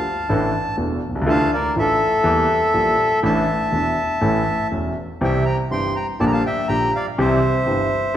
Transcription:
0.00 0.28 F5 medium
0.00 0.76 A5 loud
0.29 0.50 A1 medium
0.29 0.50 A2 medium
0.29 0.50 E3 medium
0.29 0.50 A3 medium
0.29 0.50 D4 medium
0.29 0.50 A4 medium
0.77 0.98 E1 medium
0.77 0.98 E2 medium
0.77 0.98 E3 medium
0.77 0.98 A3 medium
0.77 0.98 D4 medium
0.77 0.98 A4 medium
1.09 1.15 B1 medium
1.15 1.21 C2 medium
1.22 1.27 C#2 medium
1.26 1.47 D2 loud
1.26 1.47 D3 loud
1.26 1.47 E3 medium
1.26 1.47 A3 medium
1.26 1.47 D4 medium
1.26 1.47 F4 medium
1.26 1.51 A5 loud
1.30 1.51 F5 medium
1.54 1.75 A#4 medium
1.54 1.75 D5 loud
1.75 1.96 A1 medium
1.75 1.96 A2 medium
1.75 1.96 E3 medium
1.75 1.96 A3 medium
1.75 1.96 D4 medium
1.75 1.96 F4 medium
1.75 3.20 E5 loud
1.80 3.20 A4 medium
2.23 2.44 E2 loud
2.23 2.44 E3 medium
2.23 2.44 G3 medium
2.23 2.44 A#3 medium
2.23 2.44 G4 medium
2.73 2.94 A#1 medium
2.73 2.94 A#2 medium
2.73 2.94 E3 medium
2.73 2.94 G3 soft
2.73 2.94 A#3 soft
2.73 2.94 G4 medium
3.23 3.43 A1 loud
3.23 3.43 A2 loud
3.23 3.43 E3 medium
3.23 3.43 A3 medium
3.23 3.43 D4 medium
3.23 3.43 A4 medium
3.23 4.67 E5 medium
3.23 4.68 A5 loud
3.71 3.92 E1 medium
3.71 3.92 E2 medium
3.71 3.92 E3 medium
3.71 3.92 A3 soft
3.71 3.92 D4 medium
3.71 3.92 A4 medium
4.21 4.42 A1 medium
4.21 4.41 A2 medium
4.21 4.42 E3 medium
4.21 4.42 A3 medium
4.21 4.42 C#4 medium
4.21 4.42 A4 medium
4.71 4.92 E1 medium
4.71 4.92 E2 medium
4.71 4.92 E3 soft
4.71 4.92 A3 soft
4.71 4.92 C#4 soft
4.71 4.92 A4 medium
5.21 5.41 C2 medium
5.21 5.41 C3 medium
5.21 5.41 E3 medium
5.21 5.41 G3 medium
5.21 5.42 C4 medium
5.21 5.42 G4 medium
5.21 5.45 E5 medium
5.21 5.45 G5 loud
5.46 5.58 G5 medium
5.46 5.56 A#5 loud
5.71 5.91 G1 medium
5.71 5.91 G2 medium
5.71 5.91 E3 medium
5.71 5.91 G3 soft
5.71 5.91 C4 soft
5.71 5.91 G4 medium
5.71 5.94 G5 medium
5.71 5.96 C6 loud
5.96 6.07 G5 medium
5.96 6.06 A#5 medium
6.20 6.40 A#1 medium
6.20 6.40 A#2 medium
6.20 6.40 D3 medium
6.20 6.40 G3 medium
6.20 6.40 A#3 medium
6.20 6.40 G4 medium
6.20 6.25 D5 medium
6.20 6.25 A5 loud
6.27 6.32 A#5 medium
6.32 6.44 F5 medium
6.32 6.43 A5 medium
6.46 6.68 E5 medium
6.46 6.67 G5 loud
6.68 6.89 A#1 medium
6.68 6.89 A#2 medium
6.68 6.89 D3 medium
6.68 6.89 G3 soft
6.68 6.89 A#3 medium
6.68 6.89 G4 medium
6.68 6.91 G5 medium
6.68 6.93 A#5 loud
6.95 7.07 D5 medium
6.95 7.06 F5 loud
7.18 7.38 C2 loud
7.18 7.38 C3 loud
7.18 7.38 E3 medium
7.18 7.38 G3 medium
7.18 7.38 C4 medium
7.18 7.38 G4 medium
7.18 8.16 C5 medium
7.18 8.16 E5 medium
7.66 7.86 G1 medium
7.66 7.86 G2 medium
7.66 7.86 E3 medium
7.66 7.86 G3 soft
7.66 7.86 C4 soft
7.66 7.87 G4 medium

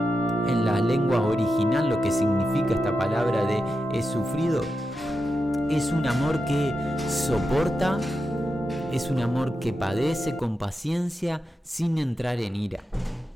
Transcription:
0.00 1.19 A#1 medium
0.00 1.19 A#3 medium
0.00 0.28 D4 medium
0.00 1.19 D5 medium
0.00 1.24 F5 medium
0.30 1.24 F4 medium
1.21 4.64 C2 medium
1.21 5.58 G3 medium
1.21 2.15 E4 medium
1.21 4.92 C5 medium
1.21 4.68 E5 medium
2.16 2.64 E4 medium
2.63 2.95 F4 medium
3.09 3.73 G4 medium
4.02 4.92 C4 medium
4.96 8.79 D2 medium
4.96 5.91 D4 medium
4.96 10.39 A4 medium
4.96 9.61 F5 medium
5.89 10.39 F3 medium
5.89 6.83 A3 medium
6.83 8.29 C4 medium
8.28 8.76 A#3 medium
8.77 10.39 C2 soft
8.77 10.39 C4 medium
9.74 10.39 F5 soft

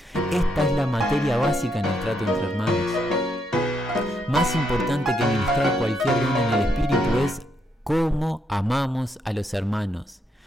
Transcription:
0.15 0.51 F#1 soft
0.15 0.51 F#2 medium
0.15 0.55 F#4 soft
0.15 0.58 A#4 medium
0.58 0.81 F#3 soft
0.58 0.82 A#3 soft
0.58 0.82 C#4 soft
0.58 0.98 A#4 soft
0.58 1.01 C#5 medium
1.00 1.36 G#1 medium
1.00 1.36 G#2 medium
1.00 1.40 F5 medium
1.00 1.42 G#5 medium
1.42 1.66 F3 soft
1.42 1.66 B3 soft
1.42 1.66 C#4 soft
1.42 1.82 C#5 medium
1.42 1.85 F5 medium
1.84 2.20 F#1 medium
1.84 2.20 F#2 soft
1.84 2.24 C#5 medium
1.84 2.26 F#5 medium
2.26 2.49 F#3 soft
2.26 2.50 A#3 soft
2.26 2.51 C#4 soft
2.26 2.67 A#4 medium
2.26 2.69 D#5 medium
2.67 3.04 A#1 medium
2.67 3.04 A#2 medium
2.67 2.93 A#4 medium
2.67 2.95 C#5 medium
2.94 3.10 B4 medium
2.94 3.10 D#5 medium
3.10 3.34 F#3 soft
3.10 3.34 A#3 soft
3.10 3.35 C#4 soft
3.10 3.51 A#4 medium
3.10 3.54 C#5 medium
3.52 3.89 B1 medium
3.52 3.89 B2 medium
3.52 3.89 G#4 medium
3.52 3.91 B4 medium
3.89 3.95 F5 medium
3.95 4.19 F#3 soft
3.95 4.19 G#3 soft
3.95 4.19 D#4 soft
3.95 4.35 B4 medium
3.95 4.38 D#5 medium
4.35 4.73 B1 medium
4.35 4.73 B2 medium
4.35 5.03 F#5 medium
4.35 5.06 B5 loud
4.79 5.03 F#3 medium
4.79 5.04 B3 soft
4.79 5.03 D4 medium
5.06 5.22 F5 medium
5.06 5.23 G#5 medium
5.21 5.58 C#2 medium
5.21 5.58 C#3 medium
5.21 5.48 C#5 medium
5.21 5.49 F#5 medium
5.48 5.64 C#5 medium
5.48 5.65 F5 loud
5.64 5.88 F#3 soft
5.64 5.89 A#3 soft
5.64 5.88 C#4 medium
5.64 5.98 C#5 medium
5.64 6.00 F#5 medium
6.00 6.08 D#5 medium
6.07 6.44 C#2 medium
6.07 6.44 C#3 medium
6.07 6.34 C#5 medium
6.07 6.34 F5 medium
6.35 6.51 A#4 medium
6.35 6.51 C#5 medium
6.52 6.75 G#3 soft
6.52 6.75 B3 soft
6.52 6.75 D4 soft
6.52 6.92 C#5 medium
6.52 6.94 F5 medium
6.91 7.20 F#2 medium
6.91 7.20 C#3 medium
6.91 7.20 A#3 medium
6.91 7.21 C#4 medium
6.91 7.20 F#4 medium
6.91 7.21 A#4 medium
6.91 7.21 F#5 soft

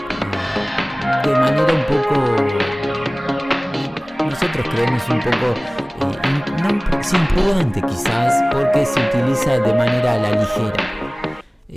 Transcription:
0.00 0.31 F3 medium
0.00 0.31 G#3 medium
0.00 0.31 C#4 medium
0.10 0.20 G1 medium
0.10 mid tom medium
0.10 open hi-hat medium
0.22 closed hi-hat soft
0.22 floor tom loud
0.33 0.42 G#1 loud
0.33 2.13 D#3 medium
0.33 3.70 G#3 medium
0.33 2.13 C4 medium
0.33 kick loud
0.33 closed hi-hat medium
0.33 crash medium
0.45 closed hi-hat medium
0.56 0.65 G#2 loud
0.56 closed hi-hat medium
0.67 closed hi-hat soft
0.78 0.88 G#1 loud
0.78 kick loud
0.78 snare loud
0.78 closed hi-hat medium
0.90 closed hi-hat soft
1.01 1.10 G#1 loud
1.01 1.22 F5 loud
1.01 closed hi-hat medium
1.13 closed hi-hat medium
1.24 1.33 G#1 loud
1.24 1.60 D#5 loud
1.24 kick loud
1.24 closed hi-hat medium
1.35 closed hi-hat soft
1.47 1.56 G#2 loud
1.47 closed hi-hat medium
1.58 1.92 C5 loud
1.58 closed hi-hat medium
1.69 1.79 G#1 loud
1.69 kick loud
1.69 snare loud
1.69 clap medium
1.69 closed hi-hat medium
1.81 closed hi-hat medium
1.92 2.01 C2 loud
1.92 3.25 G#4 loud
1.92 open hi-hat medium
2.03 closed hi-hat soft
2.15 2.24 C#2 loud
2.15 3.72 F3 medium
2.15 3.72 C#4 medium
2.15 kick loud
2.15 closed hi-hat medium
2.26 closed hi-hat medium
2.38 2.47 C#3 loud
2.38 closed hi-hat medium
2.49 closed hi-hat soft
2.60 2.69 C#2 loud
2.60 kick loud
2.60 snare loud
2.60 closed hi-hat medium
2.72 closed hi-hat soft
2.83 2.92 C#2 loud
2.83 closed hi-hat medium
2.95 closed hi-hat medium
3.06 3.15 C#2 loud
3.06 kick loud
3.06 closed hi-hat medium
3.17 closed hi-hat soft
3.29 3.38 C#3 medium
3.29 closed hi-hat medium
3.40 closed hi-hat medium
3.51 3.61 C#2 loud
3.51 kick loud
3.51 snare loud
3.51 clap loud
3.51 closed hi-hat medium
3.63 closed hi-hat medium
3.74 4.02 D#2 loud
3.74 5.76 D#3 medium
3.74 5.76 G3 medium
3.74 5.76 A#3 medium
3.74 open hi-hat medium
3.85 closed hi-hat soft
3.97 kick loud
3.97 closed hi-hat medium
4.08 closed hi-hat medium
4.19 4.29 D#3 loud
4.19 closed hi-hat medium
4.31 closed hi-hat soft
4.42 4.51 D#2 loud
4.42 kick loud
4.42 snare loud
4.42 closed hi-hat medium
4.54 closed hi-hat medium
4.65 4.74 D#2 medium
4.65 closed hi-hat medium
4.76 closed hi-hat medium
4.87 4.97 D#2 loud
4.87 kick loud
4.87 closed hi-hat medium
4.99 closed hi-hat soft
5.10 5.20 D#3 loud
5.10 closed hi-hat medium
5.21 closed hi-hat medium
5.33 5.42 D#2 loud
5.33 kick loud
5.33 snare loud
5.33 clap loud
5.33 closed hi-hat medium
5.45 closed hi-hat soft
5.56 5.65 C2 loud
5.56 open hi-hat medium
5.67 closed hi-hat soft
5.78 5.88 C#2 loud
5.78 7.59 C#3 medium
5.78 7.59 F3 medium
5.78 7.59 G#3 medium
5.78 kick loud
5.78 closed hi-hat medium
5.90 closed hi-hat medium
6.01 6.10 C#3 loud
6.01 closed hi-hat medium
6.13 closed hi-hat soft
6.24 6.33 C#2 loud
6.24 kick loud
6.24 snare loud
6.24 closed hi-hat medium
6.35 closed hi-hat medium
6.47 6.56 C#2 loud
6.47 closed hi-hat medium
6.58 closed hi-hat medium
6.69 6.79 C#2 loud
6.69 kick loud
6.69 closed hi-hat medium
6.80 closed hi-hat soft
6.92 7.01 C#3 loud
6.92 closed hi-hat medium
7.03 closed hi-hat medium
7.15 7.24 C#2 loud
7.15 kick loud
7.15 snare loud
7.15 clap loud
7.15 closed hi-hat medium
7.26 closed hi-hat soft
7.38 7.47 C2 loud
7.38 open hi-hat medium
7.49 closed hi-hat soft
7.60 7.70 C#2 loud
7.60 9.40 C#3 medium
7.60 9.40 F3 medium
7.60 11.20 G#3 medium
7.60 kick loud
7.83 7.92 C#3 medium
8.05 8.15 C#2 medium
8.05 8.53 F5 loud
8.05 kick loud
8.05 snare loud
8.29 8.38 C#2 loud
8.51 8.61 C#2 loud
8.51 8.87 D#5 loud
8.51 kick loud
8.74 8.83 C#3 loud
8.86 9.21 C#5 loud
8.97 9.06 C#2 medium
8.97 kick loud
8.97 snare loud
9.19 9.29 G1 medium
9.19 9.67 C5 loud
9.42 9.51 G#1 loud
9.42 11.22 C3 medium
9.42 11.41 D#3 medium
9.42 kick loud
9.65 9.74 G#2 loud
9.65 9.87 D#5 medium
9.87 9.97 G#1 loud
9.87 10.97 D#5 medium
9.87 kick loud
9.87 snare loud
10.10 10.20 G#1 loud
10.33 10.42 G#1 loud
10.33 kick loud
10.56 10.65 G#2 loud
10.79 10.88 G#1 loud
10.79 kick loud
10.79 snare loud
11.01 11.11 C#2 medium
11.24 11.33 D#2 loud
11.24 11.41 F3 medium
11.24 11.41 G3 medium
11.24 11.41 A#3 medium
11.24 11.41 F4 medium
11.24 kick loud

